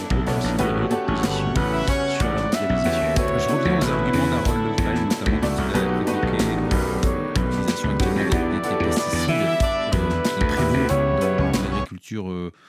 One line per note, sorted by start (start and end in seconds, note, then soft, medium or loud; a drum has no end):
0.00 0.57 A3 medium
0.00 0.26 B3 medium
0.00 0.56 B3 medium
0.00 0.26 D4 medium
0.00 0.57 D4 medium
0.00 0.27 E4 medium
0.00 0.57 E4 medium
0.00 0.27 A4 medium
0.00 0.27 C#5 medium
0.10 0.23 B1 medium
0.10 kick medium
0.26 0.39 B1 medium
0.26 0.51 B3 medium
0.26 0.51 D4 medium
0.26 0.51 E4 medium
0.26 0.51 A4 medium
0.26 0.51 C#5 medium
0.26 snare soft
0.26 open hi-hat medium
0.44 0.56 A#1 medium
0.57 0.84 A1 loud
0.57 3.13 C#3 medium
0.57 3.14 G3 medium
0.57 0.83 A3 medium
0.57 5.70 B3 medium
0.57 0.83 C#4 medium
0.57 0.83 F#4 medium
0.57 0.83 G4 medium
0.57 0.83 B4 loud
0.57 3.14 F#5 medium
0.57 closed hi-hat loud
0.91 1.87 A3 medium
0.91 1.87 C#4 medium
0.91 1.88 F#4 medium
0.91 1.87 G4 medium
0.91 1.88 A4 loud
0.91 closed hi-hat medium
1.07 1.26 A1 loud
1.07 1.20 C#4 medium
1.07 1.20 C#5 medium
1.22 1.49 G1 loud
1.22 1.36 B3 medium
1.22 1.36 B4 medium
1.22 snare loud
1.22 closed hi-hat loud
1.39 1.53 C#4 medium
1.39 1.52 C#5 medium
1.55 1.81 A1 medium
1.55 1.91 B4 medium
1.55 kick medium
1.55 open hi-hat medium
1.72 1.85 E4 medium
1.72 1.85 E5 loud
1.88 2.14 C#4 loud
1.88 2.14 C#5 loud
1.88 2.24 C#5 loud
1.88 kick medium
1.88 closed hi-hat loud
2.20 2.45 A1 medium
2.20 2.56 D5 loud
2.20 kick loud
2.20 closed hi-hat medium
2.37 snare soft
2.52 3.18 E5 loud
2.52 snare loud
2.52 closed hi-hat medium
2.69 2.81 B1 medium
2.84 2.97 E2 loud
2.84 3.08 A3 medium
2.84 3.09 C#4 medium
2.84 3.09 F#4 medium
2.84 3.09 G4 medium
2.84 3.09 B4 medium
2.84 snare soft
2.84 open hi-hat medium
3.01 3.17 D#2 medium
3.16 3.41 D2 loud
3.16 5.72 D3 medium
3.16 5.72 F#3 medium
3.16 3.41 A3 medium
3.16 3.41 D4 medium
3.16 5.72 E4 loud
3.16 3.41 E4 medium
3.16 3.41 F#4 medium
3.16 3.41 B4 medium
3.16 3.86 C#5 loud
3.16 kick loud
3.16 closed hi-hat loud
3.48 4.45 A3 medium
3.48 4.45 D4 medium
3.48 4.45 E4 medium
3.48 4.45 F#4 medium
3.48 4.45 B4 medium
3.48 closed hi-hat medium
3.65 3.77 D2 loud
3.81 4.06 A1 medium
3.81 4.49 B4 loud
3.81 snare loud
3.81 closed hi-hat loud
4.13 4.38 E2 loud
4.13 open hi-hat medium
4.45 5.43 A4 medium
4.45 kick medium
4.45 closed hi-hat loud
4.78 5.03 E2 medium
4.78 kick loud
4.78 closed hi-hat medium
4.95 snare soft
5.10 snare loud
5.10 closed hi-hat medium
5.26 5.39 D2 medium
5.26 kick medium
5.42 5.55 C#2 medium
5.42 5.66 A3 medium
5.42 5.66 D4 medium
5.42 5.66 E4 medium
5.42 5.66 F#4 medium
5.42 5.67 D5 medium
5.42 snare soft
5.42 open hi-hat medium
5.58 5.70 C2 medium
5.74 5.99 B1 loud
5.74 8.30 D#3 medium
5.74 8.29 G3 medium
5.74 5.98 A3 medium
5.74 8.30 A3 medium
5.74 8.30 B3 medium
5.74 5.98 D#4 medium
5.74 5.99 F#4 medium
5.74 5.99 G4 medium
5.74 5.99 B4 loud
5.74 closed hi-hat loud
6.07 7.03 A3 loud
6.07 6.13 D4 medium
6.07 7.03 F#4 medium
6.07 7.03 G4 medium
6.07 7.03 B4 loud
6.07 closed hi-hat medium
6.13 7.06 D#4 medium
6.22 6.35 B1 medium
6.39 6.64 A1 medium
6.39 snare loud
6.39 closed hi-hat loud
6.71 6.96 B1 medium
6.71 7.06 B4 medium
6.71 kick medium
6.71 open hi-hat medium
7.03 7.39 C#5 medium
7.03 kick medium
7.03 closed hi-hat medium
7.36 7.60 B1 medium
7.36 8.25 B4 medium
7.36 kick loud
7.36 closed hi-hat medium
7.52 snare soft
7.68 snare loud
7.68 closed hi-hat medium
7.83 7.96 C#2 medium
7.99 8.12 F#2 medium
7.99 8.24 A3 medium
7.99 8.24 D#4 medium
7.99 8.24 F#4 medium
7.99 8.24 G4 medium
7.99 8.24 C#5 medium
7.99 kick loud
7.99 snare soft
7.99 open hi-hat medium
8.16 8.28 F2 loud
8.26 8.34 C#5 medium
8.31 8.56 E2 loud
8.31 10.86 D3 medium
8.31 11.86 G3 medium
8.31 11.86 B3 medium
8.31 8.56 B3 medium
8.31 8.56 D4 medium
8.31 11.86 E4 medium
8.31 8.56 E4 medium
8.31 8.56 G4 medium
8.31 8.56 D5 medium
8.31 8.97 D5 loud
8.31 kick loud
8.31 closed hi-hat loud
8.63 9.60 B3 medium
8.63 9.60 D4 medium
8.63 9.60 E4 medium
8.63 8.71 F#4 medium
8.63 9.60 A4 medium
8.63 closed hi-hat medium
8.71 9.64 G4 medium
8.80 8.92 E2 loud
8.80 8.94 D4 medium
8.80 8.94 D5 medium
8.96 9.10 B3 medium
8.96 9.10 B4 medium
8.96 9.27 D5 loud
8.96 snare loud
8.96 closed hi-hat loud
9.12 9.25 E2 medium
9.12 9.26 D4 medium
9.12 9.26 D5 medium
9.28 9.53 E3 loud
9.28 9.94 E5 loud
9.28 open hi-hat medium
9.46 9.58 E4 loud
9.46 9.58 E5 loud
9.60 9.88 D4 loud
9.60 9.88 D5 loud
9.60 kick medium
9.60 closed hi-hat medium
9.92 10.18 E2 medium
9.92 10.92 B4 loud
9.92 kick loud
9.92 closed hi-hat medium
10.09 snare soft
10.25 snare loud
10.25 closed hi-hat medium
10.41 10.53 D2 medium
10.41 kick medium
10.56 10.70 D#2 medium
10.56 10.81 B3 medium
10.56 10.81 D4 medium
10.56 10.81 E4 medium
10.56 10.81 G4 medium
10.56 10.81 D5 medium
10.56 snare soft
10.56 open hi-hat medium
10.74 10.86 D2 loud
10.89 11.15 C#2 loud
10.89 11.86 C#3 medium
10.89 11.13 B3 medium
10.89 11.13 C#4 medium
10.89 11.13 E4 medium
10.89 11.13 G4 medium
10.89 11.13 C#5 medium
10.89 11.59 C#5 loud
10.89 closed hi-hat loud
11.21 11.86 C#3 medium
11.21 11.86 B3 medium
11.21 11.86 E4 medium
11.21 11.86 G4 medium
11.21 11.86 B4 medium
11.21 closed hi-hat medium
11.38 11.50 C#2 loud
11.38 11.50 C#4 medium
11.38 11.51 C#5 medium
11.54 11.86 B1 medium
11.54 11.66 B3 medium
11.54 11.66 B4 medium
11.54 snare loud
11.54 closed hi-hat loud
11.71 11.83 C#4 medium
11.71 11.83 C#5 medium
11.79 11.86 C#5 medium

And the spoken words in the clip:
reconsidérer leur position sur la mondialisation. Je reviens aux arguments d'Harold Levrel, notamment quand il a évoqué euh, l'utilisation actuellement des, des, pesticides qui prévaut dans l'agriculture